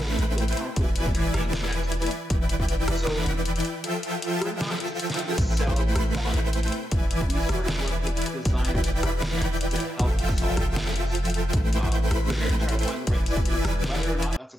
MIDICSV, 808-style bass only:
0, 0, Header, 1, 2, 480
1, 0, Start_track
1, 0, Tempo, 384615
1, 953, Time_signature, 4, 2, 24, 8
1, 17928, End_track
2, 0, Start_track
2, 0, Title_t, "808-style bass"
2, 0, Program_c, 0, 38
2, 0, Note_on_c, 0, 33, 97
2, 211, Note_off_c, 0, 33, 0
2, 232, Note_on_c, 0, 33, 103
2, 676, Note_off_c, 0, 33, 0
2, 955, Note_on_c, 0, 28, 100
2, 1651, Note_off_c, 0, 28, 0
2, 1674, Note_on_c, 0, 28, 95
2, 2597, Note_off_c, 0, 28, 0
2, 2873, Note_on_c, 0, 28, 101
2, 3570, Note_off_c, 0, 28, 0
2, 3592, Note_on_c, 0, 28, 97
2, 4050, Note_off_c, 0, 28, 0
2, 4072, Note_on_c, 0, 28, 98
2, 4517, Note_off_c, 0, 28, 0
2, 6713, Note_on_c, 0, 33, 102
2, 7411, Note_off_c, 0, 33, 0
2, 7431, Note_on_c, 0, 33, 99
2, 7889, Note_off_c, 0, 33, 0
2, 7912, Note_on_c, 0, 33, 99
2, 8357, Note_off_c, 0, 33, 0
2, 8632, Note_on_c, 0, 28, 93
2, 9330, Note_off_c, 0, 28, 0
2, 9352, Note_on_c, 0, 28, 98
2, 10276, Note_off_c, 0, 28, 0
2, 10551, Note_on_c, 0, 28, 99
2, 11249, Note_off_c, 0, 28, 0
2, 11271, Note_on_c, 0, 28, 96
2, 11729, Note_off_c, 0, 28, 0
2, 11752, Note_on_c, 0, 28, 96
2, 12196, Note_off_c, 0, 28, 0
2, 12473, Note_on_c, 0, 29, 97
2, 13171, Note_off_c, 0, 29, 0
2, 13194, Note_on_c, 0, 29, 101
2, 14371, Note_off_c, 0, 29, 0
2, 14393, Note_on_c, 0, 33, 95
2, 15091, Note_off_c, 0, 33, 0
2, 15110, Note_on_c, 0, 33, 100
2, 15569, Note_off_c, 0, 33, 0
2, 15591, Note_on_c, 0, 33, 100
2, 16036, Note_off_c, 0, 33, 0
2, 16313, Note_on_c, 0, 28, 94
2, 17011, Note_off_c, 0, 28, 0
2, 17029, Note_on_c, 0, 28, 97
2, 17928, Note_off_c, 0, 28, 0
2, 17928, End_track
0, 0, End_of_file